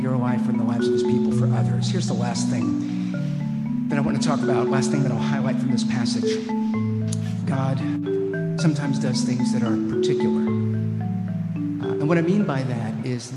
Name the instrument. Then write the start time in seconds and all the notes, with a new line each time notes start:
marimba
Already playing: D3 A3
0.00 B3
0.28 A3
0.55 B3
0.79 F#4
1.05 A3
1.31 B2
1.57 F#3
1.83 G#3
2.08 F#3
2.35 B3
2.62 D4
2.89 F#3
3.14 D3
3.40 A3
3.66 B3
3.91 A3
4.17 B3
4.43 F#4
4.67 A3
4.93 D3
5.18 A3
5.45 B3
5.70 A3
5.97 B3
6.23 A4
6.49 A3
6.74 A2
7.02 E3
7.26 F#3
7.53 E3
7.81 D4
8.06 G4
8.33 E3
8.59 D3
8.86 A3
9.14 B3
9.40 A3
9.66 E4
9.93 F#4
10.20 A3
10.47 A2
10.74 E3
11.01 F#3
11.28 E3
11.56 D4
11.83 G4
12.12 E3
12.40 D3
12.71 A3
12.99 B3